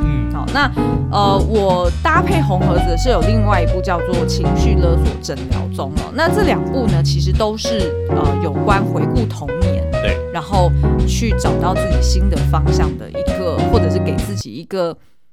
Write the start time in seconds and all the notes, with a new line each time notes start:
Already playing: D4
0.01 A#1, brush sweep, kick
0.47 snare, hi-hat pedal
0.62 B1
0.76 A1 D3 A#3 B3 G#4
0.93 F1, brush sweep, kick
1.23 D3 A#3 B3 G#4
1.38 D2, hi-hat pedal
1.54 snare
1.69 mid tom
1.84 D#2, brush sweep, kick, snare, crash
2.15 D#3 F#3 C#4 F4
2.30 C#2 G#5, kick, snare, hi-hat pedal
2.60 D#3 F#3 C#4 D#4 F5, snare
2.76 F#1 F#5, brush sweep, kick, snare
3.07 F5
3.21 G#1 D#5, kick, snare, hi-hat pedal
3.52 D5, snare
3.67 A#1 C#5, brush sweep, kick, snare
3.99 B4
4.13 B1 A#4, kick, snare, hi-hat pedal
4.44 D#3 F#3 C#4 G#4 F5, snare
4.59 C#2 F#4, brush sweep, kick, snare
5.04 D#2, kick, snare, hi-hat pedal
5.36 snare
5.50 F#2, brush sweep, kick, snare
5.96 F2, kick, snare, hi-hat pedal
6.26 D#3 F#3 C#4 F4, snare
6.42 D#2, brush sweep, kick, snare
6.87 C#2, kick, snare, hi-hat pedal
7.33 D#2, brush sweep, kick, snare
7.65 C#5, snare
7.79 F2 A#4, kick, snare, hi-hat pedal
8.09 D#3 F#3 C#4 F4 A4
8.24 F#2 G#4, brush sweep, kick, snare
8.55 D#3 F#3 C#4 F4
8.70 A#2, kick, snare, hi-hat pedal
9.00 D#3 G#3 B3 F#4
9.15 G#2, brush sweep, kick, snare
9.46 B4, muted upright bass stroke
9.61 F#2 C#5, kick, snare, hi-hat pedal
9.76 D#2
9.91 B1 D#5, snare
10.07 D#2 B4, brush sweep, kick, snare
10.53 C#2, kick, snare, hi-hat pedal
10.83 D#3 G#3 B3 F#4
10.98 B1, brush sweep, kick, snare
11.29 B4, kick
11.44 A#1 D#3 G#3 B3 F#4 C#5, kick, snare, hi-hat pedal
11.75 D#5, snare
11.90 B1 B4, brush sweep, kick, snare
12.35 C#2, kick, snare, hi-hat pedal
12.66 D#3 F#3 C#4 F#4, snare
12.81 D#2, brush sweep, kick, snare
13.15 C#5
13.27 F2 D#5, kick, snare, hi-hat pedal
13.57 D#3 F#3 C#4 F4 F5, snare
13.72 F#2 D#5, brush sweep, kick, snare
14.18 G#2, kick, snare, hi-hat pedal